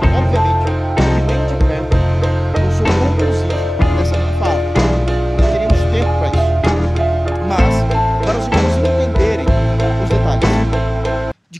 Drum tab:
RD |xxxxxxxxxxxx|xxxxxxxxxxxx|xxxxxxxxxxxx|
SD |---o-----o--|---o-o---o--|--oo-o---o--|
BD |o----oo-----|o----oo-----|o----oo-----|